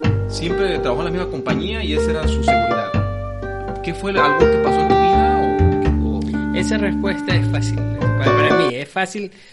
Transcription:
0, 0, Header, 1, 3, 480
1, 0, Start_track
1, 0, Key_signature, -2, "minor"
1, 0, Tempo, 725514
1, 28, Time_signature, 4, 2, 24, 8
1, 5755, End_track
2, 0, Start_track
2, 0, Title_t, "Steel-string acoustic guitar"
2, 0, Program_c, 0, 25
2, 0, Note_on_c, 0, 67, 51
2, 0, Note_on_c, 0, 70, 101
2, 16, Note_on_c, 0, 43, 80
2, 326, Note_off_c, 0, 67, 0
2, 328, Note_on_c, 0, 67, 48
2, 469, Note_off_c, 0, 43, 0
2, 501, Note_on_c, 0, 43, 69
2, 833, Note_off_c, 0, 70, 0
2, 952, Note_off_c, 0, 43, 0
2, 981, Note_on_c, 0, 43, 80
2, 1301, Note_on_c, 0, 70, 50
2, 1432, Note_off_c, 0, 43, 0
2, 1475, Note_on_c, 0, 43, 76
2, 1639, Note_on_c, 0, 77, 104
2, 1789, Note_off_c, 0, 70, 0
2, 1791, Note_on_c, 0, 74, 103
2, 1796, Note_off_c, 0, 77, 0
2, 1920, Note_off_c, 0, 43, 0
2, 1928, Note_off_c, 0, 67, 0
2, 1955, Note_on_c, 0, 43, 80
2, 2265, Note_on_c, 0, 67, 48
2, 2400, Note_off_c, 0, 43, 0
2, 2433, Note_on_c, 0, 43, 74
2, 2741, Note_off_c, 0, 67, 0
2, 2748, Note_on_c, 0, 67, 48
2, 2753, Note_off_c, 0, 74, 0
2, 2760, Note_on_c, 0, 72, 92
2, 2879, Note_off_c, 0, 43, 0
2, 2916, Note_off_c, 0, 72, 0
2, 2916, Note_on_c, 0, 43, 75
2, 2919, Note_on_c, 0, 70, 95
2, 3076, Note_off_c, 0, 70, 0
2, 3077, Note_off_c, 0, 67, 0
2, 3085, Note_on_c, 0, 67, 89
2, 3232, Note_off_c, 0, 67, 0
2, 3240, Note_on_c, 0, 67, 111
2, 3360, Note_off_c, 0, 43, 0
2, 3392, Note_on_c, 0, 43, 72
2, 3398, Note_on_c, 0, 62, 50
2, 3839, Note_off_c, 0, 43, 0
2, 3874, Note_on_c, 0, 50, 81
2, 3877, Note_off_c, 0, 67, 0
2, 4188, Note_off_c, 0, 62, 0
2, 4190, Note_on_c, 0, 62, 50
2, 4319, Note_off_c, 0, 50, 0
2, 4357, Note_on_c, 0, 50, 71
2, 4665, Note_off_c, 0, 62, 0
2, 4667, Note_on_c, 0, 62, 49
2, 4800, Note_off_c, 0, 50, 0
2, 4824, Note_on_c, 0, 50, 73
2, 5143, Note_on_c, 0, 74, 47
2, 5273, Note_off_c, 0, 50, 0
2, 5299, Note_on_c, 0, 50, 77
2, 5304, Note_on_c, 0, 72, 53
2, 5464, Note_on_c, 0, 66, 86
2, 5466, Note_off_c, 0, 74, 0
2, 5469, Note_on_c, 0, 74, 99
2, 5616, Note_off_c, 0, 66, 0
2, 5617, Note_off_c, 0, 74, 0
2, 5624, Note_on_c, 0, 66, 87
2, 5627, Note_on_c, 0, 74, 98
2, 5750, Note_off_c, 0, 50, 0
2, 5755, Note_off_c, 0, 62, 0
2, 5755, Note_off_c, 0, 66, 0
2, 5755, Note_off_c, 0, 72, 0
2, 5755, Note_off_c, 0, 74, 0
2, 5755, End_track
3, 0, Start_track
3, 0, Title_t, "Upright bass"
3, 0, Program_c, 1, 32
3, 28, Note_on_c, 1, 31, 110
3, 842, Note_off_c, 1, 31, 0
3, 991, Note_on_c, 1, 38, 109
3, 1397, Note_off_c, 1, 38, 0
3, 1472, Note_on_c, 1, 38, 90
3, 1733, Note_off_c, 1, 38, 0
3, 1945, Note_on_c, 1, 31, 102
3, 2760, Note_off_c, 1, 31, 0
3, 2911, Note_on_c, 1, 38, 108
3, 3318, Note_off_c, 1, 38, 0
3, 3393, Note_on_c, 1, 38, 85
3, 3654, Note_off_c, 1, 38, 0
3, 3696, Note_on_c, 1, 41, 86
3, 3776, Note_off_c, 1, 41, 0
3, 3783, Note_on_c, 1, 38, 78
3, 3862, Note_off_c, 1, 38, 0
3, 3869, Note_on_c, 1, 38, 99
3, 4681, Note_off_c, 1, 38, 0
3, 4828, Note_on_c, 1, 33, 105
3, 5234, Note_off_c, 1, 33, 0
3, 5302, Note_on_c, 1, 33, 85
3, 5566, Note_off_c, 1, 33, 0
3, 5755, End_track
0, 0, End_of_file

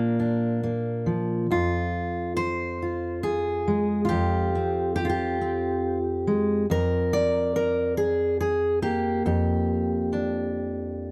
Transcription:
0, 0, Header, 1, 2, 480
1, 0, Start_track
1, 0, Tempo, 870827
1, 835, Time_signature, 6, 3, 24, 8
1, 2269, Tempo, 859599
1, 6175, End_track
2, 0, Start_track
2, 0, Title_t, "Steel-string acoustic guitar"
2, 0, Program_c, 0, 25
2, 0, Note_on_c, 0, 46, 75
2, 0, Note_on_c, 0, 53, 50
2, 0, Note_on_c, 0, 58, 38
2, 0, Note_on_c, 0, 62, 47
2, 0, Note_on_c, 0, 70, 83
2, 100, Note_off_c, 0, 62, 0
2, 107, Note_on_c, 0, 62, 44
2, 343, Note_off_c, 0, 58, 0
2, 350, Note_on_c, 0, 58, 45
2, 583, Note_off_c, 0, 53, 0
2, 586, Note_on_c, 0, 53, 54
2, 802, Note_off_c, 0, 53, 0
2, 805, Note_off_c, 0, 58, 0
2, 805, Note_off_c, 0, 62, 0
2, 830, Note_on_c, 0, 41, 73
2, 832, Note_off_c, 0, 70, 0
2, 833, Note_off_c, 0, 46, 0
2, 835, Note_on_c, 0, 65, 89
2, 1302, Note_off_c, 0, 65, 0
2, 1304, Note_on_c, 0, 72, 105
2, 1556, Note_on_c, 0, 65, 46
2, 1779, Note_off_c, 0, 72, 0
2, 1782, Note_on_c, 0, 68, 90
2, 2026, Note_on_c, 0, 56, 56
2, 2226, Note_off_c, 0, 68, 0
2, 2231, Note_off_c, 0, 65, 0
2, 2231, Note_on_c, 0, 65, 76
2, 2239, Note_off_c, 0, 56, 0
2, 2253, Note_on_c, 0, 67, 95
2, 2264, Note_off_c, 0, 41, 0
2, 2266, Note_on_c, 0, 41, 77
2, 2512, Note_on_c, 0, 60, 45
2, 2731, Note_off_c, 0, 67, 0
2, 2738, Note_on_c, 0, 67, 89
2, 2752, Note_off_c, 0, 65, 0
2, 2789, Note_on_c, 0, 65, 72
2, 2808, Note_off_c, 0, 67, 0
2, 2815, Note_on_c, 0, 67, 81
2, 2987, Note_off_c, 0, 60, 0
2, 2993, Note_on_c, 0, 60, 46
2, 3307, Note_off_c, 0, 65, 0
2, 3473, Note_on_c, 0, 56, 61
2, 3680, Note_off_c, 0, 60, 0
2, 3681, Note_off_c, 0, 56, 0
2, 3701, Note_off_c, 0, 67, 0
2, 3708, Note_off_c, 0, 41, 0
2, 3711, Note_on_c, 0, 41, 79
2, 3718, Note_on_c, 0, 70, 100
2, 3953, Note_on_c, 0, 74, 110
2, 4184, Note_off_c, 0, 70, 0
2, 4191, Note_on_c, 0, 70, 95
2, 4420, Note_off_c, 0, 70, 0
2, 4422, Note_on_c, 0, 68, 89
2, 4657, Note_off_c, 0, 68, 0
2, 4661, Note_off_c, 0, 74, 0
2, 4664, Note_on_c, 0, 68, 82
2, 4896, Note_off_c, 0, 68, 0
2, 4897, Note_on_c, 0, 58, 64
2, 4898, Note_on_c, 0, 67, 87
2, 5132, Note_off_c, 0, 41, 0
2, 5134, Note_off_c, 0, 67, 0
2, 5139, Note_on_c, 0, 41, 72
2, 5141, Note_on_c, 0, 67, 73
2, 5625, Note_on_c, 0, 62, 45
2, 6175, Note_off_c, 0, 41, 0
2, 6175, Note_off_c, 0, 58, 0
2, 6175, Note_off_c, 0, 62, 0
2, 6175, Note_off_c, 0, 67, 0
2, 6175, End_track
0, 0, End_of_file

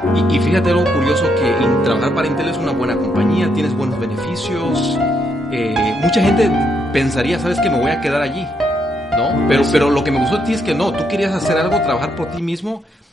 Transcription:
0, 0, Header, 1, 2, 480
1, 0, Start_track
1, 0, Tempo, 775194
1, 25, Time_signature, 4, 2, 24, 8
1, 7667, End_track
2, 0, Start_track
2, 0, Title_t, "Grand piano"
2, 0, Program_c, 0, 0
2, 0, Control_c, 0, 64, 127
2, 15, Note_on_c, 0, 42, 55
2, 21, Note_on_c, 0, 54, 59
2, 33, Control_c, 0, 64, 0
2, 34, Note_on_c, 0, 56, 57
2, 42, Note_on_c, 0, 58, 68
2, 142, Control_c, 0, 64, 127
2, 402, Note_on_c, 0, 72, 83
2, 490, Note_off_c, 0, 72, 0
2, 531, Note_on_c, 0, 73, 101
2, 655, Note_on_c, 0, 72, 85
2, 677, Note_off_c, 0, 73, 0
2, 769, Note_on_c, 0, 70, 78
2, 821, Note_off_c, 0, 72, 0
2, 875, Note_off_c, 0, 70, 0
2, 884, Note_on_c, 0, 68, 77
2, 971, Note_off_c, 0, 68, 0
2, 981, Note_on_c, 0, 49, 43
2, 983, Note_on_c, 0, 69, 52
2, 991, Note_off_c, 0, 56, 0
2, 1001, Note_on_c, 0, 56, 45
2, 1009, Note_on_c, 0, 70, 76
2, 1015, Note_off_c, 0, 69, 0
2, 1306, Note_on_c, 0, 66, 45
2, 1463, Note_on_c, 0, 65, 45
2, 1557, Note_off_c, 0, 66, 0
2, 1631, Note_on_c, 0, 61, 49
2, 1769, Note_off_c, 0, 65, 0
2, 1787, Note_on_c, 0, 60, 50
2, 1880, Note_off_c, 0, 61, 0
2, 1937, Note_off_c, 0, 56, 0
2, 1943, Note_off_c, 0, 42, 0
2, 1945, Note_off_c, 0, 49, 0
2, 1945, Note_on_c, 0, 44, 55
2, 1946, Note_off_c, 0, 54, 0
2, 1947, Note_on_c, 0, 56, 47
2, 1950, Note_on_c, 0, 59, 48
2, 1954, Note_on_c, 0, 66, 59
2, 1956, Note_off_c, 0, 58, 0
2, 1956, Control_c, 0, 64, 0
2, 2038, Note_off_c, 0, 60, 0
2, 2071, Control_c, 0, 64, 127
2, 2414, Note_off_c, 0, 70, 0
2, 2429, Note_on_c, 0, 73, 49
2, 2588, Note_on_c, 0, 71, 54
2, 2732, Note_off_c, 0, 73, 0
2, 2746, Note_on_c, 0, 68, 46
2, 2838, Note_off_c, 0, 71, 0
2, 2872, Note_on_c, 0, 49, 47
2, 2885, Note_off_c, 0, 59, 0
2, 2894, Note_on_c, 0, 59, 41
2, 2907, Note_off_c, 0, 44, 0
2, 2908, Note_off_c, 0, 56, 0
2, 2912, Note_off_c, 0, 66, 0
2, 2915, Note_on_c, 0, 63, 43
2, 2916, Control_c, 0, 64, 0
2, 2939, Note_on_c, 0, 65, 53
2, 2997, Note_off_c, 0, 68, 0
2, 3019, Control_c, 0, 64, 127
2, 3067, Note_on_c, 0, 76, 56
2, 3097, Note_on_c, 0, 77, 78
2, 3121, Note_off_c, 0, 76, 0
2, 3538, Note_off_c, 0, 77, 0
2, 3567, Note_on_c, 0, 80, 100
2, 3713, Note_off_c, 0, 80, 0
2, 3732, Note_on_c, 0, 77, 84
2, 3850, Note_off_c, 0, 49, 0
2, 3853, Note_off_c, 0, 65, 0
2, 3857, Note_on_c, 0, 39, 62
2, 3860, Note_on_c, 0, 50, 55
2, 3861, Note_off_c, 0, 59, 0
2, 3862, Note_on_c, 0, 65, 56
2, 3868, Note_on_c, 0, 67, 70
2, 3872, Note_off_c, 0, 63, 0
2, 3876, Note_off_c, 0, 77, 0
2, 3876, Control_c, 0, 64, 0
2, 3885, Note_on_c, 0, 78, 79
2, 3992, Control_c, 0, 64, 127
2, 4013, Note_off_c, 0, 78, 0
2, 4023, Note_on_c, 0, 78, 62
2, 4050, Note_on_c, 0, 79, 81
2, 4078, Note_off_c, 0, 78, 0
2, 4205, Note_off_c, 0, 79, 0
2, 4692, Note_on_c, 0, 77, 91
2, 4833, Note_off_c, 0, 77, 0
2, 4847, Note_on_c, 0, 79, 82
2, 5293, Note_off_c, 0, 79, 0
2, 5326, Note_on_c, 0, 75, 84
2, 5634, Note_off_c, 0, 75, 0
2, 5648, Note_on_c, 0, 77, 99
2, 5744, Note_off_c, 0, 39, 0
2, 5753, Note_on_c, 0, 39, 59
2, 5765, Note_off_c, 0, 50, 0
2, 5774, Note_on_c, 0, 50, 57
2, 5785, Note_off_c, 0, 65, 0
2, 5788, Note_off_c, 0, 67, 0
2, 5799, Note_on_c, 0, 65, 55
2, 5821, Note_on_c, 0, 67, 62
2, 6250, Note_off_c, 0, 77, 0
2, 6291, Note_on_c, 0, 79, 89
2, 6480, Note_off_c, 0, 79, 0
2, 6775, Note_on_c, 0, 74, 79
2, 7060, Note_off_c, 0, 74, 0
2, 7067, Note_on_c, 0, 51, 43
2, 7074, Note_off_c, 0, 67, 0
2, 7083, Note_on_c, 0, 67, 50
2, 7092, Note_on_c, 0, 75, 80
2, 7235, Note_off_c, 0, 75, 0
2, 7255, Note_on_c, 0, 77, 92
2, 7443, Note_off_c, 0, 77, 0
2, 7667, Note_off_c, 0, 39, 0
2, 7667, Note_off_c, 0, 50, 0
2, 7667, Note_off_c, 0, 51, 0
2, 7667, Note_off_c, 0, 65, 0
2, 7667, Note_off_c, 0, 67, 0
2, 7667, End_track
0, 0, End_of_file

